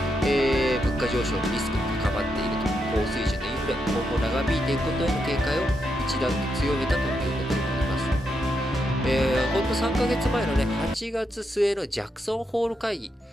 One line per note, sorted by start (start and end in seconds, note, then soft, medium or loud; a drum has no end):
0.00 0.19 F#1 medium
0.00 0.22 D2 loud
0.00 0.22 A2 medium
0.00 0.23 D3 medium
0.00 0.24 A3 medium
0.00 0.25 F#4 medium
0.00 0.22 E5 loud
0.22 0.49 D1 medium
0.22 1.42 D2 medium
0.22 0.69 A2 loud
0.22 0.40 D3 medium
0.22 0.39 A3 loud
0.22 0.37 F#4 medium
0.22 0.38 F#5 medium
0.22 kick medium
0.22 snare loud
0.22 open hi-hat medium
0.38 0.69 D3 medium
0.38 0.68 A3 medium
0.38 0.66 F#4 medium
0.38 0.54 E5 medium
0.52 0.80 D1 medium
0.52 1.11 D5 medium
0.52 kick medium
0.52 snare soft
0.52 open hi-hat medium
0.67 0.82 D3 medium
0.67 0.82 A3 medium
0.67 0.83 F#4 medium
0.67 snare soft
0.83 1.10 D1 loud
0.83 muted overdriven electric guitar stroke soft
0.83 kick loud
0.83 open hi-hat medium
0.98 1.30 D3 medium
0.98 1.28 A3 medium
0.98 1.27 F#4 medium
1.13 1.40 A1 loud
1.13 snare soft
1.13 open hi-hat medium
1.28 1.43 D3 medium
1.28 1.44 A3 medium
1.28 1.44 F#4 medium
1.43 1.70 D1 medium
1.43 1.89 D2 medium
1.43 1.72 A2 medium
1.43 1.59 D3 loud
1.43 1.58 A3 medium
1.43 1.56 F#4 loud
1.43 snare loud
1.43 open hi-hat medium
1.57 1.73 D3 medium
1.57 1.73 A3 medium
1.57 1.74 F#4 medium
1.73 2.01 A1 medium
1.73 2.03 A2 medium
1.73 1.90 D3 medium
1.73 1.89 A3 medium
1.73 1.87 F#4 medium
1.73 kick medium
1.73 open hi-hat medium
1.89 2.04 D3 medium
1.89 2.04 A3 medium
1.89 2.05 F#4 medium
2.03 2.32 D1 medium
2.03 2.63 D2 loud
2.03 2.34 A2 loud
2.03 2.35 D3 loud
2.03 2.35 A3 loud
2.03 2.36 F#4 loud
2.03 2.21 D5 medium
2.03 kick loud
2.03 open hi-hat medium
2.20 2.65 E5 medium
2.35 2.62 D1 medium
2.35 2.64 A2 medium
2.35 2.65 D3 medium
2.35 2.65 A3 medium
2.35 2.66 F#4 medium
2.35 open hi-hat medium
2.64 3.11 D2 medium
2.64 2.92 D2 medium
2.64 3.11 A2 medium
2.64 2.81 D3 loud
2.64 2.80 A3 loud
2.64 2.78 F#4 loud
2.64 2.81 F#5 loud
2.64 kick medium
2.64 snare loud
2.64 open hi-hat medium
2.79 3.11 D3 medium
2.79 3.11 A3 medium
2.79 3.09 F#4 medium
2.79 2.97 E5 medium
2.96 3.23 D1 medium
2.96 3.53 D5 medium
2.96 kick medium
2.96 open hi-hat medium
3.10 3.25 D3 medium
3.10 3.26 A3 medium
3.10 3.26 F#4 medium
3.10 snare soft
3.26 3.53 D1 loud
3.26 muted overdriven electric guitar stroke soft
3.26 kick loud
3.26 open hi-hat medium
3.41 3.74 D3 medium
3.41 3.72 A3 medium
3.41 3.71 F#4 medium
3.57 3.84 D1 loud
3.57 open hi-hat medium
3.72 3.87 D3 medium
3.72 3.87 A3 medium
3.72 3.88 F#4 medium
3.87 4.14 D1 medium
3.87 4.32 D2 loud
3.87 4.15 A2 loud
3.87 4.04 D3 loud
3.87 4.03 A3 loud
3.87 4.01 F#4 loud
3.87 snare loud
3.87 open hi-hat medium
4.02 4.16 D3 medium
4.02 4.17 A3 medium
4.02 4.18 F#4 medium
4.16 4.44 B1 medium
4.16 4.45 A2 medium
4.16 4.33 D3 medium
4.16 4.32 A3 medium
4.16 4.30 F#4 medium
4.16 kick medium
4.16 open hi-hat medium
4.31 4.47 D3 medium
4.31 4.46 A3 medium
4.31 4.45 F#4 medium
4.46 4.74 C2 medium
4.46 5.06 C3 loud
4.46 5.07 G3 loud
4.46 4.76 C4 loud
4.46 4.77 E4 loud
4.46 4.78 G4 loud
4.46 4.79 C5 loud
4.46 4.64 D5 medium
4.46 kick loud
4.46 open hi-hat medium
4.63 5.08 E5 medium
4.77 5.05 E1 medium
4.77 5.07 C4 medium
4.77 5.08 E4 medium
4.77 5.08 G4 medium
4.77 5.09 C5 medium
4.77 open hi-hat medium
5.06 5.35 C2 loud
5.06 5.53 C3 medium
5.06 5.53 G3 medium
5.06 5.23 C4 medium
5.06 5.22 E4 loud
5.06 5.21 G4 medium
5.06 5.20 C5 medium
5.06 5.24 F#5 medium
5.06 kick medium
5.06 snare loud
5.06 open hi-hat medium
5.21 5.53 C4 medium
5.21 5.53 E4 medium
5.21 5.51 G4 medium
5.21 5.51 C5 medium
5.21 5.40 E5 medium
5.38 5.65 C2 medium
5.38 5.97 D5 medium
5.38 kick medium
5.38 snare soft
5.38 open hi-hat medium
5.52 5.66 C4 medium
5.52 5.67 E4 medium
5.52 5.67 G4 medium
5.52 5.67 C5 medium
5.52 snare soft
5.67 5.96 C2 loud
5.67 muted overdriven electric guitar stroke soft
5.67 kick loud
5.67 open hi-hat medium
5.83 6.14 C4 medium
5.83 6.14 E4 medium
5.83 6.13 G4 medium
5.83 6.12 C5 medium
5.99 6.26 G1 medium
5.99 open hi-hat medium
6.13 6.28 C4 medium
6.13 6.29 E4 medium
6.13 6.29 G4 medium
6.13 6.30 C5 medium
6.28 6.56 C2 medium
6.28 6.75 C3 loud
6.28 6.75 G3 loud
6.28 6.45 C4 loud
6.28 6.45 E4 loud
6.28 6.44 G4 loud
6.28 6.43 C5 loud
6.28 snare loud
6.28 open hi-hat medium
6.44 6.57 C4 medium
6.44 6.59 E4 medium
6.44 6.59 G4 medium
6.44 6.60 C5 medium
6.58 6.86 G1 medium
6.58 6.75 C4 medium
6.58 6.75 E4 medium
6.58 6.73 G4 medium
6.58 6.72 C5 medium
6.58 kick medium
6.58 open hi-hat medium
6.73 6.89 C4 medium
6.73 6.90 E4 medium
6.73 6.90 G4 medium
6.73 6.91 C5 medium
6.89 7.17 C2 medium
6.89 7.49 C3 loud
6.89 7.50 G3 loud
6.89 7.19 C4 loud
6.89 7.20 E4 loud
6.89 7.21 G4 loud
6.89 7.22 C5 loud
6.89 7.05 D5 loud
6.89 kick loud
6.89 open hi-hat medium
7.06 7.22 E5 loud
7.20 7.47 C2 medium
7.20 7.51 C4 medium
7.20 7.52 E4 medium
7.20 7.51 G4 medium
7.20 7.53 C5 medium
7.20 7.52 C5 medium
7.20 open hi-hat medium
7.50 7.78 C2 loud
7.50 7.97 C3 medium
7.50 7.97 G3 loud
7.50 7.67 C4 loud
7.50 7.67 E4 medium
7.50 7.65 G4 loud
7.50 7.65 C5 loud
7.50 8.69 D5 medium
7.50 snare loud
7.50 open hi-hat medium
7.66 7.98 C4 medium
7.66 7.97 E4 medium
7.66 7.96 G4 medium
7.66 7.95 C5 medium
7.81 8.08 C2 medium
7.81 kick medium
7.81 open hi-hat medium
7.96 8.10 C4 medium
7.96 8.11 E4 medium
7.96 8.11 G4 medium
7.96 8.11 C5 medium
7.96 snare soft
8.12 8.39 C2 loud
8.12 muted overdriven electric guitar stroke soft
8.12 kick loud
8.12 open hi-hat medium
8.26 8.58 C4 medium
8.26 8.58 E4 medium
8.26 8.57 G4 medium
8.26 8.56 C5 medium
8.42 8.69 C2 loud
8.42 snare soft
8.42 open hi-hat medium
8.57 8.71 C4 medium
8.57 8.73 E4 medium
8.57 8.73 G4 medium
8.57 8.73 C5 medium
8.71 9.00 C2 medium
8.71 9.01 C3 medium
8.71 9.01 G3 medium
8.71 8.89 C4 medium
8.71 8.88 E4 loud
8.71 8.87 G4 loud
8.71 8.86 C5 loud
8.71 snare medium
8.87 9.02 C4 medium
8.87 9.03 E4 medium
8.87 9.01 G4 medium
8.87 9.01 C5 medium
8.87 high tom medium
9.02 9.31 A1 medium
9.02 9.32 A2 medium
9.02 9.33 E3 medium
9.02 9.20 A3 medium
9.02 9.19 C#4 loud
9.02 9.18 E4 loud
9.02 9.17 A4 medium
9.02 mid tom medium
9.18 9.33 A3 medium
9.18 9.34 C#4 medium
9.18 9.34 E4 medium
9.18 9.35 A4 medium
9.18 floor tom loud
9.33 9.61 A1 medium
9.33 9.93 A2 medium
9.33 9.93 E3 loud
9.33 9.62 A3 loud
9.33 9.64 C#4 loud
9.33 9.65 E4 loud
9.33 9.65 A4 loud
9.33 crash loud
9.37 9.51 D5 medium
9.51 9.95 E5 medium
9.63 9.91 C#2 medium
9.63 9.94 A3 medium
9.63 9.95 C#4 medium
9.63 9.95 E4 medium
9.63 9.95 A4 medium
9.63 open hi-hat medium
9.93 10.21 A1 medium
9.93 10.94 A2 medium
9.93 10.94 E3 medium
9.93 10.11 A3 medium
9.93 10.11 C#4 loud
9.93 10.09 E4 loud
9.93 10.08 A4 loud
9.93 10.09 F#5 medium
9.93 kick medium
9.93 snare loud
9.93 open hi-hat medium
10.09 10.40 A3 medium
10.09 10.40 C#4 medium
10.09 10.39 E4 medium
10.09 10.38 A4 medium
10.09 10.25 E5 medium
10.25 10.52 A1 loud
10.25 10.82 C#5 medium
10.25 kick medium
10.25 snare soft
10.25 open hi-hat medium
10.39 10.54 A3 medium
10.39 10.54 C#4 medium
10.39 10.54 E4 medium
10.39 10.55 A4 medium
10.55 10.82 A1 loud
10.55 muted overdriven electric guitar stroke soft
10.55 kick loud
10.55 open hi-hat medium
10.69 10.94 A3 medium
10.69 10.94 C#4 medium
10.69 10.94 E4 medium
10.69 10.94 A4 medium
10.85 10.94 E1 loud
10.85 snare soft
10.85 open hi-hat medium